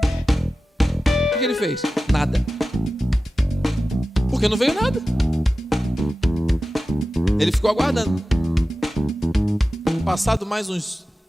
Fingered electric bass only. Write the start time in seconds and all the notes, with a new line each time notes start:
0.03 E1
0.29 E1
0.80 E1
1.06 E1
2.09 B1
2.62 muted fingered electric bass stroke
2.74 A1
3.01 B1
3.26 muted fingered electric bass stroke
3.39 F#1
3.65 A1
3.91 B1
4.17 B1
4.69 muted fingered electric bass stroke
4.82 A1
5.07 B1
5.21 D#2
5.72 B1
5.98 D2
6.24 E2
6.76 muted fingered electric bass stroke
6.89 D2
7.16 E2
7.28 G#2
7.80 E2
8.06 F#2
8.31 E2
8.84 muted fingered electric bass stroke
8.96 D2
9.22 E2
9.35 G#2
9.87 E3
10.00 E2
10.26 A#1